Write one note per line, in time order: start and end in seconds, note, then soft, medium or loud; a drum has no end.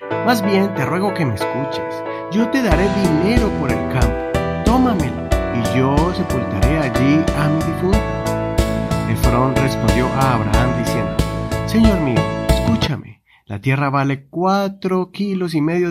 0.00 0.13 D4 medium
0.00 0.13 G4 medium
0.00 0.11 A4 medium
0.00 0.11 B4 loud
0.10 2.67 A2 medium
0.10 2.67 E3 medium
0.10 0.39 E4 medium
0.10 0.39 A4 medium
0.10 0.39 B4 medium
0.43 0.71 E4 medium
0.43 0.72 A4 medium
0.43 0.72 C#5 medium
0.75 1.04 E4 medium
0.75 1.04 A4 medium
0.75 1.04 B4 medium
1.08 1.36 E4 medium
1.08 1.37 A4 medium
1.08 1.37 C#5 medium
1.40 1.69 E4 loud
1.40 1.69 A4 medium
1.40 1.69 B4 loud
1.73 2.01 E4 medium
1.73 2.02 A4 medium
1.73 2.02 B4 medium
2.05 2.34 E4 medium
2.05 2.34 A4 medium
2.05 2.34 C#5 medium
2.38 2.67 E4 medium
2.38 2.67 A4 medium
2.38 2.67 B4 medium
2.70 2.98 E2 medium
2.70 3.65 B2 medium
2.70 12.88 E3 medium
2.70 5.29 B3 medium
2.70 2.99 E4 medium
2.70 5.29 G4 medium
2.70 3.00 G4 medium
2.70 3.00 B4 loud
2.70 kick medium
2.70 crash medium
3.04 3.31 E2 medium
3.04 3.32 E4 medium
3.04 3.32 G4 medium
3.04 3.32 A4 medium
3.04 closed hi-hat medium
3.37 3.63 E2 medium
3.37 3.65 E4 medium
3.37 3.65 G4 medium
3.37 3.65 B4 medium
3.37 kick medium
3.37 snare medium
3.37 closed hi-hat medium
3.69 4.11 E2 medium
3.69 3.97 E4 medium
3.69 3.97 G4 medium
3.69 3.98 C#5 medium
3.69 closed hi-hat medium
3.69 floor tom medium
4.01 4.30 E4 medium
4.01 4.30 G4 medium
4.01 4.30 B4 medium
4.01 kick loud
4.01 closed hi-hat medium
4.34 4.61 E2 medium
4.34 4.62 E4 medium
4.34 4.63 G4 medium
4.34 4.63 D5 loud
4.34 closed hi-hat medium
4.34 floor tom medium
4.66 4.94 F#2 medium
4.66 4.84 A4 medium
4.66 kick medium
4.66 snare loud
4.66 closed hi-hat medium
4.85 4.99 B4 medium
4.99 5.26 E2 medium
4.99 5.17 D5 medium
4.99 closed hi-hat medium
4.99 floor tom medium
5.17 5.49 E5 medium
5.31 5.59 F#2 medium
5.31 6.26 F#3 medium
5.31 7.91 F#3 medium
5.31 7.91 D4 medium
5.31 5.60 E4 loud
5.31 5.60 F#4 medium
5.31 5.60 D5 loud
5.31 kick medium
5.31 closed hi-hat medium
5.64 5.92 F#2 medium
5.64 5.93 E4 medium
5.64 5.93 F#4 medium
5.64 5.93 D5 medium
5.64 closed hi-hat medium
5.96 6.24 F#2 medium
5.96 6.25 E4 medium
5.96 6.25 F#4 medium
5.96 6.25 D5 medium
5.96 kick medium
5.96 snare medium
5.96 closed hi-hat medium
6.29 6.72 F#2 medium
6.29 6.58 E4 medium
6.29 6.58 F#4 medium
6.29 6.58 D5 medium
6.29 closed hi-hat medium
6.29 floor tom medium
6.61 6.90 E4 medium
6.61 6.90 F#4 medium
6.61 6.91 D5 medium
6.61 kick loud
6.61 closed hi-hat medium
6.81 snare soft
6.94 7.22 F#2 medium
6.94 7.23 E4 loud
6.94 7.23 F#4 medium
6.94 7.23 D5 loud
6.94 closed hi-hat medium
6.94 floor tom medium
7.27 7.55 G2 medium
7.27 7.56 E4 medium
7.27 7.56 F#4 medium
7.27 7.56 D5 loud
7.27 kick medium
7.27 snare loud
7.27 closed hi-hat medium
7.60 7.87 G1 medium
7.60 7.88 E4 medium
7.60 7.89 F#4 medium
7.60 7.89 D5 medium
7.60 closed hi-hat medium
7.60 floor tom medium
7.92 8.20 A1 medium
7.92 8.87 A2 medium
7.92 8.87 E3 medium
7.92 12.88 A3 medium
7.92 12.88 C#4 medium
7.92 8.21 E4 loud
7.92 8.21 A4 medium
7.92 8.21 C#5 loud
7.92 kick medium
7.92 closed hi-hat medium
7.92 tambourine soft
8.25 8.52 A1 medium
8.25 8.53 E4 medium
8.25 8.54 A4 medium
8.25 8.54 B4 medium
8.25 closed hi-hat medium
8.25 tambourine soft
8.58 8.85 A1 medium
8.58 8.86 E4 medium
8.58 8.87 A4 medium
8.58 8.87 C#5 medium
8.58 kick loud
8.58 snare medium
8.58 closed hi-hat medium
8.58 tambourine medium
8.90 9.32 A1 medium
8.90 9.19 E4 medium
8.90 9.19 A4 medium
8.90 9.19 E5 medium
8.90 closed hi-hat medium
8.90 floor tom medium
8.90 tambourine soft
9.23 9.52 E4 medium
9.23 9.52 A4 medium
9.23 9.52 C#5 medium
9.23 kick loud
9.23 closed hi-hat loud
9.23 tambourine soft
9.56 9.89 A1 medium
9.56 9.84 E4 loud
9.56 9.84 A4 medium
9.56 9.85 C#5 loud
9.56 closed hi-hat medium
9.56 floor tom medium
9.56 tambourine soft
9.88 10.16 B1 medium
9.88 10.16 E4 loud
9.88 10.17 A4 medium
9.88 10.17 C#5 loud
9.88 kick loud
9.88 snare loud
9.88 closed hi-hat medium
9.88 tambourine medium
10.20 10.48 G1 medium
10.20 10.49 E4 medium
10.20 10.49 A4 medium
10.20 10.49 C#5 medium
10.20 closed hi-hat medium
10.20 tambourine soft
10.53 10.81 A1 medium
10.53 11.48 A2 medium
10.53 11.48 E3 medium
10.53 10.82 E4 loud
10.53 10.82 A4 medium
10.53 10.82 C#5 loud
10.53 kick loud
10.53 closed hi-hat medium
10.86 11.13 A1 medium
10.86 11.15 E4 medium
10.86 11.15 A4 medium
10.86 11.15 C#5 medium
10.86 closed hi-hat medium
10.86 tambourine soft
11.18 11.46 A1 medium
11.18 11.47 E4 medium
11.18 11.47 A4 medium
11.18 11.47 C#5 medium
11.18 kick medium
11.18 snare loud
11.18 closed hi-hat medium
11.18 tambourine medium
11.51 11.93 A1 medium
11.51 11.80 E4 medium
11.51 11.80 A4 medium
11.51 11.80 C#5 medium
11.51 closed hi-hat medium
11.51 floor tom medium
11.51 tambourine soft
11.84 12.12 E4 medium
11.84 12.12 A4 medium
11.84 12.13 E5 medium
11.84 kick loud
11.84 snare medium
11.84 tambourine soft
12.16 12.44 A1 medium
12.16 12.45 E4 loud
12.16 12.45 A4 medium
12.16 12.45 C#5 loud
12.16 high tom medium
12.16 tambourine soft
12.49 12.76 B1 medium
12.49 12.77 E4 loud
12.49 12.77 A4 medium
12.49 12.78 E5 loud
12.49 kick loud
12.49 mid tom medium
12.49 tambourine medium
12.68 mid tom medium
12.81 12.88 A1 medium
12.81 12.88 E4 medium
12.81 12.88 A4 medium
12.81 12.88 B4 medium
12.81 floor tom medium
12.81 tambourine soft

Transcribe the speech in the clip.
más bien te ruego que me escuches. Yo te daré dinero por el campo. Tómamelo, y yo sepultaré allí a mi difunta. Efrón respondió a Abraham diciéndole, Señor mío, escúchame, la tierra vale cuatro kilos y medio